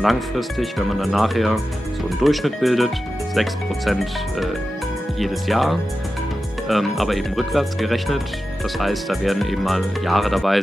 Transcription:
0.00 0.33 F#1 loud
0.00 0.73 C#3 medium
0.00 2.89 E3 medium
0.00 0.75 F#3 medium
0.00 0.75 A#3 medium
0.00 2.89 E4 medium
0.00 0.46 D#5 loud
0.00 10.43 G#5 medium
0.10 0.21 E4 medium
0.10 kick loud
0.10 cross-stick medium
0.10 low woodblock medium
0.10 shaker soft
0.23 0.36 F#4 medium
0.23 shaker soft
0.49 0.61 A#1 medium
0.49 0.75 C#5 medium
0.49 shaker medium
0.64 shaker soft
0.77 2.91 B2 medium
0.77 5.05 G#3 medium
0.77 1.81 B4 medium
0.77 5.05 D#5 medium
0.77 kick loud
0.77 low woodblock medium
0.77 shaker soft
0.91 frame drum medium
1.04 1.54 F#2 medium
1.04 1.17 G#4 medium
1.04 shaker medium
1.18 1.30 B4 medium
1.18 shaker soft
1.31 1.44 G#4 medium
1.31 cross-stick medium
1.31 shaker soft
1.45 1.57 E4 medium
1.45 low woodblock medium
1.58 1.81 B1 medium
1.58 shaker medium
1.72 frame drum medium
1.72 shaker soft
1.85 2.22 F#1 loud
1.85 1.98 D#4 medium
1.85 shaker soft
1.99 2.06 E4 medium
1.99 frame drum medium
2.12 kick loud
2.12 low woodblock medium
2.12 shaker medium
2.26 2.37 E1 medium
2.26 2.79 G#4 medium
2.26 cross-stick medium
2.26 shaker soft
2.38 2.43 C#5 medium
2.38 shaker soft
2.53 2.94 D#5 medium
2.66 shaker medium
2.80 low woodblock medium
2.80 shaker soft
2.93 3.21 F#1 loud
2.93 5.07 C3 medium
2.93 5.07 F#3 medium
2.93 3.06 D#4 medium
2.93 5.07 F#4 medium
2.93 3.48 F#5 loud
2.93 kick loud
2.93 shaker soft
3.06 3.19 F#4 medium
3.06 frame drum medium
3.20 3.71 F#2 medium
3.20 3.33 G#4 loud
3.20 shaker medium
3.34 shaker soft
3.47 3.60 C5 medium
3.47 3.52 E5 medium
3.47 cross-stick medium
3.47 low woodblock medium
3.47 shaker soft
3.61 3.73 G#4 loud
3.61 4.02 F#5 loud
3.74 3.97 C2 medium
3.74 shaker medium
3.88 frame drum medium
3.88 shaker soft
4.01 4.66 F#1 medium
4.01 4.06 D#5 loud
4.01 shaker soft
4.15 4.54 D#5 loud
4.15 low woodblock medium
4.28 4.41 F#4 loud
4.28 kick medium
4.28 shaker medium
4.42 4.54 D#4 loud
4.42 kick loud
4.42 cross-stick medium
4.42 shaker soft
4.55 4.69 F#4 medium
4.55 4.82 C#5 medium
4.55 shaker soft
4.82 4.94 A#1 medium
4.82 6.94 B4 medium
4.82 low woodblock medium
4.82 shaker medium
4.96 shaker soft
5.09 7.23 C#3 medium
5.09 7.23 E3 medium
5.09 7.23 G#3 medium
5.09 7.23 B3 medium
5.09 10.43 E4 medium
5.09 kick loud
5.09 shaker soft
5.23 frame drum medium
5.36 5.87 F#2 medium
5.36 5.49 B4 medium
5.36 shaker medium
5.50 5.62 C#5 medium
5.50 low woodblock medium
5.50 shaker soft
5.63 5.77 B4 medium
5.63 cross-stick medium
5.63 shaker soft
5.77 5.89 G#4 medium
5.90 6.33 B1 medium
5.90 shaker medium
6.04 frame drum medium
6.04 shaker soft
6.17 6.31 E4 medium
6.17 low woodblock medium
6.17 shaker soft
6.31 6.42 C#2 medium
6.31 6.39 G#4 medium
6.31 frame drum medium
6.44 kick loud
6.44 shaker medium
6.58 6.70 C#5 medium
6.58 cross-stick medium
6.58 shaker soft
6.71 shaker soft
6.85 low woodblock medium
6.98 7.11 G#4 loud
6.98 kick medium
6.98 shaker medium
7.12 7.23 E1 medium
7.12 7.24 E4 medium
7.12 shaker soft
7.25 7.54 F#1 loud
7.25 9.39 C#3 medium
7.25 9.39 E3 medium
7.25 9.39 F#3 medium
7.25 9.39 A#3 medium
7.25 7.38 E4 medium
7.25 8.29 C#5 loud
7.25 kick loud
7.25 shaker soft
7.39 7.51 F#4 medium
7.39 frame drum medium
7.39 low woodblock medium
7.52 8.03 F#2 medium
7.52 7.66 A#4 loud
7.52 shaker medium
7.66 shaker soft
7.79 7.92 C#5 medium
7.79 cross-stick medium
7.79 shaker soft
7.93 8.06 A#4 loud
8.06 8.29 A#1 medium
8.06 low woodblock medium
8.06 shaker medium
8.20 frame drum medium
8.20 shaker soft
8.33 8.98 F#1 medium
8.33 8.59 D#5 loud
8.33 shaker soft
8.60 8.73 F#4 medium
8.60 9.37 C#5 loud
8.60 kick medium
8.60 shaker medium
8.74 8.86 E4 loud
8.74 kick medium
8.74 cross-stick medium
8.74 low woodblock medium
8.74 shaker soft
8.87 9.01 F#4 medium
8.87 shaker soft
9.14 9.26 A#1 medium
9.14 shaker medium
9.29 shaker soft
9.41 10.43 B2 medium
9.41 10.43 E3 medium
9.41 10.43 G#3 medium
9.41 9.66 B4 loud
9.41 10.43 D#5 medium
9.41 kick loud
9.41 low woodblock medium
9.41 shaker soft
9.56 frame drum medium
9.68 10.19 F#2 medium
9.68 9.81 G#4 medium
9.68 9.95 A#4 medium
9.68 shaker medium
9.83 9.95 B4 medium
9.83 shaker soft
9.95 10.23 G#4 medium
9.95 10.09 G#4 medium
9.95 cross-stick medium
9.95 shaker soft
10.10 10.22 E4 medium
10.10 low woodblock medium
10.22 10.43 B1 medium
10.22 10.43 A#4 medium
10.22 shaker medium
10.37 frame drum medium
10.37 shaker soft

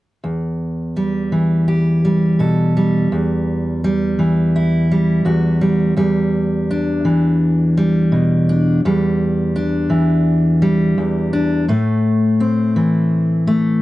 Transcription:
0.24 3.12 E2 medium
0.96 2.04 G3 soft
1.32 4.18 E3 soft
1.68 2.39 G4 soft
2.05 2.76 G3 soft
2.39 3.07 B2 soft
2.39 3.07 A4 soft
2.77 3.83 G3 soft
3.12 5.24 E2 medium
3.84 4.90 G3 soft
4.19 5.94 E3 soft
4.56 5.25 E4 soft
4.91 5.60 G3 soft
5.25 5.95 E2 medium
5.25 5.93 F#4 soft
5.61 5.96 G3 medium
5.97 8.83 E2 medium
5.97 7.76 G3 medium
6.71 8.48 D4 medium
7.05 9.59 E3 medium
7.77 8.84 G3 soft
8.12 8.79 B2 medium
8.49 8.80 D4 medium
8.85 10.97 E2 medium
8.85 10.61 G3 medium
9.56 11.32 D4 medium
9.90 11.64 E3 medium
10.62 11.69 G3 medium
10.98 11.69 E2 medium
11.33 11.65 D4 medium
11.68 13.82 A2 medium
11.68 13.46 A3 medium
12.40 13.82 C4 medium
12.76 13.82 E3 medium
13.47 13.82 A3 medium

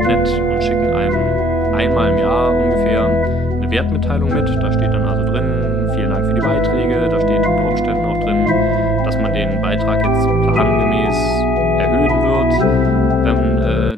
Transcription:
0.04 2.15 E1 medium
0.04 2.15 E2 medium
0.04 1.09 F4 medium
0.04 1.08 B4 medium
0.04 1.09 F5 medium
0.32 0.55 B3 soft
0.58 0.82 A3 soft
0.86 1.09 E3 soft
1.13 1.36 B2 soft
1.13 3.22 E4 soft
1.13 3.22 B4 soft
1.13 3.22 E5 medium
1.39 1.63 B3 soft
1.66 1.90 A3 soft
1.93 2.15 E3 soft
2.19 4.28 E1 medium
2.19 4.28 E2 medium
2.46 2.69 B3 soft
2.72 2.96 G#3 soft
2.99 3.22 E3 soft
3.26 3.49 B2 soft
3.52 3.75 B3 soft
3.78 4.02 G#3 soft
4.05 4.28 E3 soft
4.31 6.39 A1 medium
4.31 6.39 A2 medium
4.31 4.82 C4 medium
4.31 6.39 A4 medium
4.31 6.39 C5 medium
4.58 4.82 A3 soft
4.84 5.08 C4 medium
5.11 5.35 A3 soft
5.37 5.61 E3 soft
5.64 5.88 A3 soft
5.90 6.14 C4 soft
6.16 6.38 A3 medium
6.42 8.45 G#1 medium
6.42 8.45 G#2 medium
6.42 7.42 E4 medium
6.42 7.43 B4 medium
6.42 7.42 E5 medium
6.68 6.91 B3 medium
6.94 7.17 E3 soft
7.20 7.43 G#3 soft
7.45 7.68 E3 soft
7.45 8.46 F4 medium
7.45 8.46 F5 medium
7.71 7.94 B3 soft
7.97 8.20 E3 medium
8.23 8.45 G#3 medium
8.49 10.52 A1 medium
8.49 10.52 A2 medium
8.49 8.72 E4 medium
8.49 10.00 C5 medium
8.49 10.00 E5 loud
8.74 8.97 E4 soft
9.00 9.23 C4 medium
9.27 9.50 E3 soft
9.53 9.76 A3 soft
9.79 10.02 E4 medium
10.04 10.28 C4 medium
10.04 10.49 G4 medium
10.04 10.48 G5 medium
10.30 10.52 E3 medium
10.56 12.57 B1 medium
10.56 12.57 B2 medium
10.56 12.06 G#4 medium
10.56 12.06 E5 medium
10.56 12.05 G#5 medium
10.81 11.04 B3 medium
11.06 11.29 D4 medium
11.33 11.55 B3 medium
11.58 11.81 E3 medium
11.84 12.07 B3 medium
12.09 12.33 D4 medium
12.09 12.54 E4 medium
12.09 12.53 E5 medium
12.35 12.57 B3 medium
12.61 13.91 C2 medium
12.61 13.91 C3 medium
12.61 13.10 C4 medium
12.61 13.91 A4 medium
12.61 13.91 C5 loud
12.86 13.09 A3 medium
13.12 13.35 C4 medium
13.38 13.61 A3 medium
13.64 13.87 E3 medium

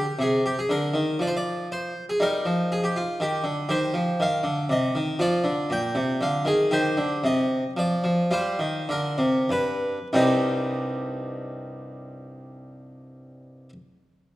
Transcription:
0.00 0.16 G4 medium
0.19 0.55 C3 soft
0.19 0.42 G#4 medium
0.46 0.57 G4 medium
0.59 0.70 G#4 medium
0.69 0.93 D3 medium
0.69 1.13 A#4 medium
0.94 1.18 D#3 medium
1.19 1.92 F3 medium
1.19 1.28 D5 medium
1.27 1.34 C5 medium
1.37 1.67 D5 medium
1.72 2.03 C5 medium
2.10 2.21 G#4 medium
2.20 2.44 G3 medium
2.20 3.66 D#4 soft
2.20 2.71 A#4 loud
2.46 3.00 F3 medium
2.72 2.84 G#4 medium
2.84 2.96 G4 medium
2.96 3.17 F4 medium
3.20 3.44 D#3 medium
3.20 3.43 G4 medium
3.44 3.68 D3 medium
3.69 3.93 D#3 medium
3.69 5.15 G4 soft
3.69 4.20 C5 loud
3.94 4.18 F3 medium
4.20 4.44 D#3 medium
4.20 4.64 F5 loud
4.43 4.68 D3 medium
4.69 4.93 C3 medium
4.69 5.20 D#5 medium
4.95 5.19 D#3 medium
5.19 5.43 F3 medium
5.19 6.68 F4 soft
5.19 5.71 D5 loud
5.44 5.68 D3 medium
5.70 5.94 A#2 medium
5.70 6.22 G5 loud
5.95 6.19 C3 medium
6.21 6.45 D3 medium
6.21 6.43 F5 medium
6.45 6.70 D#3 medium
6.45 6.72 G#4 medium
6.71 6.96 D#3 medium
6.71 7.73 G4 soft
6.71 7.17 C5 loud
6.97 7.22 D3 medium
7.24 7.62 C3 medium
7.24 7.70 D#5 loud
7.77 8.03 F3 medium
7.77 8.25 D5 loud
8.04 8.30 F3 medium
8.31 8.58 G3 medium
8.31 9.46 F4 soft
8.31 8.81 C5 loud
8.59 8.87 D#3 medium
8.89 9.18 D3 medium
8.89 9.42 A#4 medium
9.18 9.48 C3 medium
9.49 9.97 G2 medium
9.49 10.07 B4 medium
10.13 13.69 C2 medium
10.13 13.69 G2 soft
10.13 13.70 G3 soft
10.13 13.70 C4 soft
10.13 13.70 D#4 soft
10.13 13.70 G4 soft
10.13 13.73 D#5 medium

